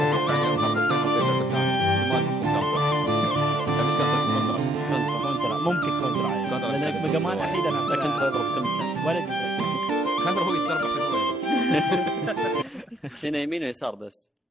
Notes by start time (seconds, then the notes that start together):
Already playing: D2 A2 D3 A4 A5
0.00 D3 A3 D4 F4
0.12 D3 A3 D4 F4 C5 C6
0.27 D2 A2 D3 A3 D4 F4 D5 D6
0.44 D3 A3 D4 F4 C5 C6
0.57 A2 D3 A3 D4 F4 D5 D6
0.75 D3 A3 D4 F4 F5 F6
0.88 D2 A2 D3 A3 D4 F4 D5 D6
1.04 D3 A3 D4 F4 D5 D6
1.18 C3 E3 G3 C4 G4 C5
1.22 C6
1.33 G3 C4 G4
1.49 C3 E3 G3 C4 G4 G5
1.66 G3 C4 G4
1.79 G2 E3 G3 C4 G4
1.96 G3 C4 G4
2.11 C3 E3 G3 C4 G4
2.28 G3 C4 G4
2.42 D2 A2 D3 A3 D4 F4 A4 A5
2.59 D3 A3 D4 F4 C6
2.74 D2 A2 D3 A3 D4 F4 D5 D6
2.91 D3 A3 D4 F4 C6
3.04 A2 D3 A3 D4 F4 D5 D6
3.21 D3 A3 D4 F4
3.27 C5 C6
3.34 D2 A2 D3 A3 D4 F4 D5 D6
3.52 D3 A3 D4 F4
3.59 C5 C6
3.65 D2 A2 D3 A3 C4 F4 D5 D6
3.83 D3 A3 C4 F4
3.97 D2 A2 D3 A3 C4 F4
4.12 D3 A3 C4 F4
4.27 A2 D3 A3 C4 F4
4.43 D3 A3 C4 F4
4.57 D2 A2 C3 D3 A3 C4 F4
4.74 D3 A3 C4 F4
4.87 D2 A2 D3 A3 D4 F4 A5
5.03 D3 A3 D4 F4
5.08 C6
5.18 D2 A2 D3 A3 D4 F4
5.23 D6
5.33 D3 A3 D4 F4
5.39 C6
5.48 D3 A3 D4 F4 D6
5.66 D3 A3 D4 F4 F6
5.81 D2 A2 D3 A3 D4 F4 D6
5.99 D3 A3 D4 F4 D6
6.14 C3 E3 G3 C4 G4 C6
6.29 G3 C4 G4 A5
6.44 C3 E3 G3 C4 G4 G5
6.62 G3 C4 G4
6.76 E3 G3 C4 G4
6.92 G3 C4 G4
7.07 C3 E3 G3 C4 G4
7.24 G3 C4 G4
7.38 D2 A2 D3 A3 D4 F4 A5
7.54 D3 A3 D4 F4 C6
7.69 D2 A2 D3 A3 D4 F4 D6
7.86 D3 A3 D4 F4 E6
7.98 D3 A3 E6
8.02 D4 F4 D6
8.18 D3 A3 D4 F4 F6
8.32 D2 A2 D3 A3 D4 F4 D6
8.48 D3 A3 D4 F4
8.63 C3 E3 G3 C4 G4 C6
8.80 G3 C4 G4 A#5
8.95 C3 E3 G3 C4 G4 A5
9.11 G3 C4 G4
9.26 E3 G3 C4 G4 G5
9.43 G3 C4 G4
9.57 C3 E3 G3 C4 G4 C6
9.74 G3 C4 G4
9.88 A#3 D4 F4 A4 A#4 A5
10.05 D4 F4 A#4 C5 C6
10.18 A#3 D4 F4 A#4 D5 D6
10.34 D4 F4 A#4 C5 C6
10.48 A#3 D4 F4 A#4 D5 D6
10.66 D4 F4 A#4 F5 F6
10.80 A#3 D4 F4 A#4 D5 D6
10.95 A#4 D5
11.00 D4 F4 D6
11.11 C4 E4 G4 C5 C6
11.29 E4 G4 C5
11.41 C4 E4 G4 C5 G5
11.58 E4 G4 C5
11.74 C4 E4 G4 C5
11.90 E4 G4 C5
12.06 C4 E4 G4 C5
12.22 E4 G4 C5
12.36 A#3 D4 F4 A4 A#4 A5
12.53 D4 F4 A#4 C6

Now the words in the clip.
أتوقع إني أنا مخربط بينها وبين لعبة ثانية. احتمال تكون Counter مش Counter Contra Contra. Contra. ممكن Contra Contra لأن يضرب Mega Man زوايا. احيد أنا Contra يضرب كل مكان. ولا جزء كان. Contra هو يتدربح في الهواء يضرب. هنا يمين ويسار بس.